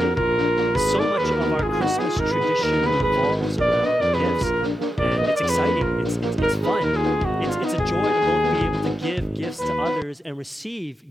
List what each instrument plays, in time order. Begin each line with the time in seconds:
Already playing: tuba F2, flugelhorn A#4
0.00 euphonium D4, alto saxophone F#4
0.15 alto saxophone F4, flugelhorn A#4, kick
0.20 tuba A#1
0.38 trombone A#3, euphonium D4, snare
0.56 trombone A#3, euphonium D4, snare
0.75 alto saxophone G#4, flugelhorn B4, kick
0.80 tuba G#1
0.87 snare
0.99 trombone B3, euphonium D#4, alto saxophone A#4, flugelhorn D5, snare
1.17 tuba D#2, alto saxophone G#4, flugelhorn B4, snare
1.22 alto saxophone F#4 G#4, flugelhorn A#4 B4
1.29 alto saxophone F#4, flugelhorn A#4, snare
1.40 trombone B3, snare
1.44 euphonium D#4
1.59 tuba G#1, alto saxophone D#4, flugelhorn G#4, kick
1.65 alto saxophone F4, flugelhorn G#4
1.72 alto saxophone F4, flugelhorn G#4
1.80 trombone B3, alto saxophone D#4, euphonium D#4, flugelhorn F#4, snare
1.96 trombone B3, flugelhorn G#4, snare
2.02 euphonium D#4, alto saxophone F4
2.17 tuba G#1, alto saxophone D#4, flugelhorn A#4, kick
2.31 alto saxophone G#4, flugelhorn B4
2.38 trombone B3, snare
2.43 euphonium D#4
2.59 tuba D#2, alto saxophone D#4, snare
2.63 flugelhorn A#4
2.71 snare
2.81 trombone B3, euphonium D#4, snare
2.85 alto saxophone G#4, flugelhorn B4
2.91 snare
3.00 tuba G#1, alto saxophone G#4, flugelhorn B4, kick
3.11 snare
3.20 trombone B3, snare
3.24 euphonium D#4
3.31 snare
3.39 trombone B3, euphonium D#4, snare
3.58 tuba A#1, alto saxophone A#4, flugelhorn D5, kick
3.70 snare
3.79 trombone A#3, euphonium D4, alto saxophone B4, snare
3.85 flugelhorn D#5
3.98 tuba F2, alto saxophone A#4, flugelhorn D5, snare
4.11 alto saxophone G#4, flugelhorn B4, snare
4.21 trombone A#3, euphonium D4, snare
4.41 tuba A#1, alto saxophone F4, flugelhorn A#4, kick
4.60 trombone A#3, snare
4.65 euphonium D4
4.80 trombone A#3, euphonium D4, snare
4.98 tuba A#1, alto saxophone A#4, flugelhorn D5, kick
5.10 snare
5.16 alto saxophone B4, flugelhorn D#5
5.20 trombone A#3, euphonium D4, snare
5.25 alto saxophone B4, flugelhorn D#5
5.33 alto saxophone A#4, flugelhorn D5
5.42 tuba F2, alto saxophone G#4, snare
5.49 flugelhorn B4, snare
5.64 trombone A#3, euphonium D4, snare
5.76 alto saxophone F4
5.81 tuba A#1, flugelhorn A#4, kick
6.03 trombone A#3, euphonium D4, snare
6.21 trombone A#3, euphonium D4, snare
6.38 tuba G#1, alto saxophone D#4, kick
6.43 flugelhorn A#4
6.50 snare
6.62 euphonium D#4, alto saxophone G#4, flugelhorn B4, snare
6.66 trombone B3
6.80 tuba D#2, alto saxophone D#4, flugelhorn A#4, snare
6.92 alto saxophone F4, flugelhorn G#4, snare
7.03 trombone B3, euphonium D#4, snare
7.21 tuba G#1, alto saxophone D#4, flugelhorn F#4, kick
7.43 trombone B3, alto saxophone D4, euphonium D#4, snare
7.49 flugelhorn F4
7.62 trombone B3, alto saxophone B3, euphonium D#4, flugelhorn D#4, snare
7.78 tuba G#1, flugelhorn G#4, kick
7.84 alto saxophone D#4
8.01 trombone B3, euphonium D#4, snare
8.12 snare
8.21 tuba D#2, snare
8.43 trombone B3, euphonium D#4, snare
8.53 snare
8.61 tuba G#1, kick
8.72 snare
8.82 trombone B3, euphonium D#4, snare
9.01 trombone B3, euphonium D#4, snare
9.17 tuba G#1, kick
9.41 trombone B3, euphonium D#4, snare
9.59 tuba D#2, flugelhorn B4, snare
9.84 trombone B3, euphonium D#4, snare